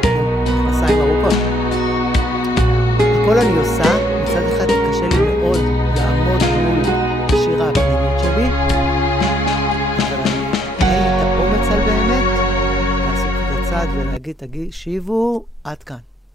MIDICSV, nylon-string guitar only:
0, 0, Header, 1, 2, 480
1, 0, Start_track
1, 0, Key_signature, 6, "major"
1, 0, Tempo, 847458
1, 20, Time_signature, 6, 3, 24, 8
1, 3380, Tempo, 890208
1, 4340, Tempo, 952381
1, 4820, Tempo, 1011804
1, 5300, Tempo, 1092896
1, 5780, Tempo, 1138520
1, 7197, End_track
2, 0, Start_track
2, 0, Title_t, "Nylon-string guitar"
2, 0, Program_c, 0, 24
2, 19, Note_on_c, 0, 70, 94
2, 501, Note_off_c, 0, 70, 0
2, 503, Note_on_c, 0, 68, 88
2, 1457, Note_on_c, 0, 66, 92
2, 1489, Note_off_c, 0, 68, 0
2, 1696, Note_on_c, 0, 68, 90
2, 1705, Note_off_c, 0, 66, 0
2, 1935, Note_off_c, 0, 68, 0
2, 1937, Note_on_c, 0, 70, 96
2, 2160, Note_off_c, 0, 70, 0
2, 2177, Note_on_c, 0, 73, 104
2, 2652, Note_off_c, 0, 73, 0
2, 2655, Note_on_c, 0, 70, 96
2, 2902, Note_on_c, 0, 68, 98
2, 2903, Note_off_c, 0, 70, 0
2, 3410, Note_off_c, 0, 68, 0
2, 3410, Note_on_c, 0, 66, 98
2, 3621, Note_off_c, 0, 66, 0
2, 3623, Note_on_c, 0, 65, 87
2, 3863, Note_off_c, 0, 65, 0
2, 3869, Note_on_c, 0, 66, 74
2, 4086, Note_off_c, 0, 66, 0
2, 4110, Note_on_c, 0, 68, 93
2, 4348, Note_on_c, 0, 73, 86
2, 4355, Note_off_c, 0, 68, 0
2, 5041, Note_off_c, 0, 73, 0
2, 5784, Note_on_c, 0, 78, 90
2, 7197, Note_off_c, 0, 78, 0
2, 7197, End_track
0, 0, End_of_file